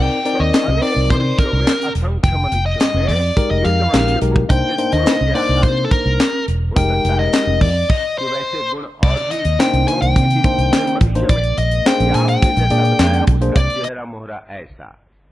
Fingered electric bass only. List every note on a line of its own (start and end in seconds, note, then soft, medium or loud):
0.40 0.50 D#2 medium
0.68 0.79 C2 medium
0.96 1.12 C2 medium
1.10 1.32 C3 loud
1.53 1.64 C2 loud
1.95 2.17 E1 medium
2.24 2.45 F1 loud
2.52 2.73 F1 loud
2.94 3.10 F1 medium
3.09 3.30 F2 medium
3.51 3.62 F1 loud
3.65 3.87 F2 medium
3.94 4.15 A#1 medium
4.22 4.43 B1 medium
4.50 4.61 C2 loud
4.93 5.03 D#2 medium
5.21 5.32 C2 medium
5.49 5.65 C2 medium
5.63 5.85 C3 loud
6.06 6.16 C2 loud
6.48 6.69 E1 medium
6.77 6.98 F1 medium
7.05 7.26 F1 medium
7.47 7.63 F1 medium
7.61 7.83 F2 medium
9.03 9.14 C2 loud
9.45 9.56 D#2 medium
9.74 9.84 C2 medium
10.02 10.13 C2 medium
10.16 10.37 C3 loud
10.58 10.69 C2 medium
11.01 11.22 A1 medium
11.29 11.51 A#1 loud
11.58 11.79 A#1 medium
12.00 12.11 A#1 loud
12.15 12.36 A#2 medium
12.57 12.67 A#1 loud
12.71 12.92 A#2 loud
12.99 13.20 F2 loud
13.28 13.49 B1 loud
13.56 13.66 C2 loud